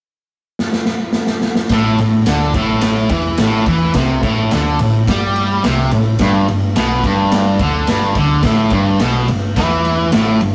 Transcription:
0.59 snare
0.73 snare
0.86 snare
1.13 snare
1.27 snare
1.42 snare
1.55 snare
1.69 A1 A2, kick, snare, ride
1.98 A1 A2, ride
2.26 D2 D3, snare, ride
2.53 A1 A2, kick, ride
2.81 snare, ride
3.09 E2 E3, kick, ride
3.37 A1 A2, snare, ride
3.66 E2 E3, kick, ride
3.94 C2 C3, kick, snare, ride
4.23 A1 A2, kick, ride
4.51 D2 D3, snare, ride
4.79 A1 A2, ride
5.07 G2 G3, kick, snare, ride
5.36 ride
5.64 C2 C3, snare, ride
5.91 A1 A2, ride
6.19 G1 G2, kick, snare, ride
6.48 G1 G2, ride
6.76 B1 B2, snare, ride
7.03 G1 G2, kick, ride
7.31 snare, ride
7.59 D2 D3, kick, ride
7.87 G1 G2, snare, ride
8.15 D2 D3, kick, ride
8.43 A1 A2, kick, snare, ride
8.70 G1 G2, kick, ride
8.99 B1 B2, snare, ride
9.28 G1 G2, ride
9.56 E2 E3, kick, snare, ride
9.85 ride
10.12 A1 A2, snare, ride
10.41 G1 G2, ride

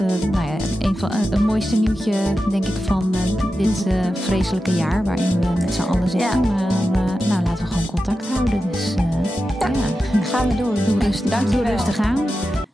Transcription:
Already playing: F#3 A3 E4
0.09 open hi-hat
0.21 D2 A4, closed hi-hat
0.33 A1 D5, kick, snare, closed hi-hat, high conga
0.48 closed hi-hat
0.59 A1 D4, open hi-hat
0.72 closed hi-hat, high conga
0.84 D5, kick, closed hi-hat
0.98 F#2, closed hi-hat
1.09 F#3 A3 D4 E4, open hi-hat, high conga
1.24 A1, closed hi-hat
1.35 D5, kick, snare, closed hi-hat
1.49 A1 D4, closed hi-hat
1.61 D2 D4, open hi-hat, high conga
1.76 closed hi-hat
1.85 D2 F#3 A3 D4 E4, kick, closed hi-hat
2.00 D4, closed hi-hat, high conga
2.12 open hi-hat
2.25 D2 A4, closed hi-hat
2.37 A1 D5, kick, snare, closed hi-hat, high conga
2.50 closed hi-hat
2.62 A1 D4, open hi-hat
2.76 closed hi-hat, high conga
2.88 D2 D5, kick, closed hi-hat
3.01 muted fingered electric bass stroke, closed hi-hat, low conga
3.13 A1 F#3 A3 D4 E4, open hi-hat, high conga
3.27 closed hi-hat
3.38 D5, kick, snare, closed hi-hat
3.52 D2 D4, closed hi-hat
3.64 A1 D4, open hi-hat, high conga
3.78 closed hi-hat, low conga
3.89 A1 G3 A3 B3 C#4 E4, kick, closed hi-hat
4.03 A3, closed hi-hat, high conga
4.16 open hi-hat
4.28 A1 E4, closed hi-hat
4.40 A2 A4, kick, snare, closed hi-hat, high conga
4.54 closed hi-hat
4.66 A2 A3, open hi-hat
4.79 closed hi-hat, high conga
4.91 A4, kick, closed hi-hat
5.05 C#2, closed hi-hat
5.16 G3 A3 B3 C#4 E4, open hi-hat, high conga
5.30 A2, closed hi-hat
5.42 A4, kick, snare, closed hi-hat
5.56 E2 A3, closed hi-hat
5.68 A1 A3, open hi-hat, high conga
5.82 closed hi-hat
5.92 A1 G3 A3 B3 C#4 E4, kick, closed hi-hat
6.06 A3, closed hi-hat, high conga, low conga
6.19 open hi-hat
6.32 A1 E4, snare, closed hi-hat
6.44 A2 A4, kick, snare, closed hi-hat, high conga
6.58 closed hi-hat
6.70 A2 A3, open hi-hat
6.82 closed hi-hat, high conga
6.95 A1 A4, kick, closed hi-hat
7.07 closed hi-hat, low conga
7.20 A2 A3, open hi-hat, high conga
7.33 closed hi-hat
7.46 A4, kick, snare, closed hi-hat
7.59 A1 A3, closed hi-hat
7.71 G1 A3, open hi-hat, high conga
7.84 closed hi-hat, low conga
7.96 G1 G3 A3 B3 D4 G4 A4, kick, closed hi-hat
8.10 G4, closed hi-hat, high conga
8.23 open hi-hat
8.35 G1 D5, closed hi-hat
8.47 G2 G5, kick, snare, closed hi-hat, high conga
8.62 closed hi-hat
8.73 G2 G4, open hi-hat
8.87 closed hi-hat, high conga
8.98 G5, kick, closed hi-hat
9.11 B1, closed hi-hat
9.23 A3 B3 D4 G4, open hi-hat, high conga
9.37 G2, closed hi-hat
9.49 G5, kick, snare, closed hi-hat
9.62 D2 G4, closed hi-hat
9.74 G1 G4, open hi-hat, high conga
9.88 closed hi-hat
9.99 G1 A3 B3 D4 G4, kick, closed hi-hat
10.13 G4, closed hi-hat, high conga
10.26 open hi-hat
10.39 G1 D5, closed hi-hat
10.51 G2 G5, kick, snare, closed hi-hat, high conga
10.64 closed hi-hat
10.76 G2 G4, open hi-hat
10.90 closed hi-hat, high conga
11.02 G1 G5, kick, closed hi-hat
11.15 closed hi-hat, low conga
11.26 G2 A3 B3 D4 G4, open hi-hat, high conga
11.41 closed hi-hat
11.52 G5, kick, snare, closed hi-hat
11.66 G1 G4, closed hi-hat
11.78 E2 E4 D5, open hi-hat, high conga
11.91 closed hi-hat, low conga
12.03 E2 G3 B3 D4 E4 F#4, kick, closed hi-hat
12.16 E4, closed hi-hat, high conga
12.28 open hi-hat
12.42 E2 B4, closed hi-hat
12.54 E1 E5, kick, snare, closed hi-hat, high conga

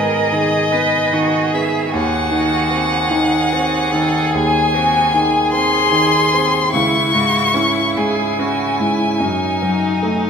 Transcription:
Already playing: G#2 D#3 B3 G#4 A#4 D#5
0.32 D#3 G#4
0.72 B3 B4
1.13 D#3 F#4
1.53 B3 G#4 E5
1.88 F#4 G#4 G#5
1.93 D#2 F#5
2.31 D#3
2.71 C4
3.11 D#3 D#4
3.52 C4 F#4
3.93 D#3 A4
4.32 D#2 G#4 G#5
4.74 C4 F#4
5.13 D#3 G#4
5.52 C4 C6
5.91 D#3
6.33 C4
6.72 C#2 E4 C#6
7.13 G#2 F#4
7.54 C#4 E4
7.97 G#2 G#4 G#5
8.39 C#4 F#4
8.80 G#2 E4
9.18 F#2 D#4
9.62 F#3
10.02 A3

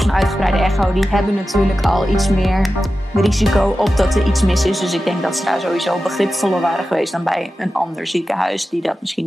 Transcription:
Already playing: C2 A#3 C4 D4 D#4
0.02 kick
0.22 G1 D3 G3 A#3 F4 G4 D5 F5 A#5, kick
0.52 G1 G3 G4 D5 F5 G5
0.83 G1 G3 G4 D5 F5 A#5, kick
1.03 finger snap
1.13 G1 G3 G4 D5 F5 A#5
1.54 G1 G3 G4 D5 F5 C6
1.84 G1 G3 G4 D5 F5 A#5, kick
2.14 G1 G3 G4 D5 F5 G5
2.45 G1 G3 G4 D5 F5 A#5, kick
2.65 finger snap
2.75 G1 G3 G4 D5 F5 A#5
2.85 kick
3.16 G2 G3 G4 D5 F5 C6
3.26 kick
3.46 C2 D#3 A#3 C4 D#4 G4 D5 D#5 A#5, kick
3.87 C2 C4 G4 D5 D#5 A#5, kick

